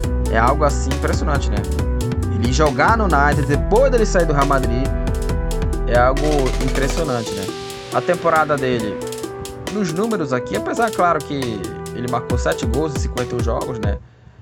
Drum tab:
HH |x-----------x-----------x-----------x-----------x--x--x--x--x-----------x-----------x---x---x---|x-----------x-----------x-----------x-----------x-----------x-----------x-----------o-----------|x-----------x-----------x-----------x-----------x--x--x--x--x-----------x-----------x---x---x---|x-----------x-----------x-----------x-----------x-----x-----x-----------x-----------o-----------|
SD |------------------------------------------------o-----------------------------------------------|------------------------------------------------o-----------------------------------------r-----|------------------------------------------------o-----------------------------------------------|------------------------------------------------o---o---o---o---o---o---o---o---o---o---o---o---|
BD |o-----------------------------------------------------------o-----------o-----------o-----------|o-----------------o-----------------o-----------------------o-----------------------o-----------|o-----------------------------------------------------------o-----------o-----------o-----------|o-----------------o-----------------o-----------------------------------------------------------|

HH |x-----------x--x--x--x--x-----------x-----------x-----------x-----------x-----------x-----------|x-----------x--x--x--x--x-----------x-----------x-----------x---x---x---x-----------------------|x-----------x--x--x--x--x-----------x-----------x-----------x-----------x-----------x-----------|x-----------x-----x-----x-----------x-----------x-----------x-----------x-----------------------|
SD |------------------------------------------------------------------------------------------------|------------------------------------------------o-----------------------------------------------|------------------------------------------------o-----------------------------------------------|------------------------------------------------o-----------------------------------------------|
BD |------------------------------------------------------------------------------------------------|------------------------------------------------------------------------------------------------|------------------------------------------------------------------------------------------------|o-----------------o-----------------o-----------------------o-----------------------o-----------|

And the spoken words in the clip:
é algo assim impressionante, né? Ele jogar no United depois dele sair do Real Madrid é algo impressionante, né? A temporada dele nos números aqui, apesar claro que ele marcou 7 gols em 51 jogos, né?